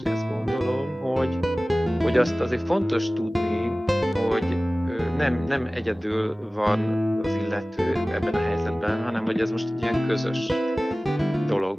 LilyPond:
\new Staff \with { instrumentName = "Nylon-string guitar" } { \time 3/4 \key a \minor \tempo 4 = 110 << { <a e'>8. <b g'>16 <e' b'>4 <c' a'>8 <d' b'>16 <c' a'>16 | <b gis'>16 <a f'>16 <gis e'>16 <f d'>16 <gis e'>4.~ <gis e'>16 r16 | <a f'>4 <f' c''>16 <c' a'>16 <d' b'>16 <b g'>16 <c' a'>4 | <b gis'>2 r4 |
<a e'>4 <e' b'>4 <c' a'>16 <a f'>16 <b g'>16 <a f'>16 | <b gis'>4 <gis e'>4.~ <gis e'>16 <a f'>16 | <a e'>4 <e' b'>8 <c' a'>16 <a f'>16 <b g'>16 <g e'>16 <a f'>8 | } \\ { a,4 g,4 f,4 | e,4 f,4 gis,4 | f,4 g,4 f,4 | e,4 f,4 gis,4 |
a,4 g,4 f,4 | e,4 gis,4 b,4 | c4 c'4 d4 | } >> }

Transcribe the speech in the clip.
ezt gondolom, hogy, hogy azt azért fontos tudni, hogy nem, nem egyedül van az illető ebben a helyzetben, hanem hogy ez most egy ilyen közös dolog.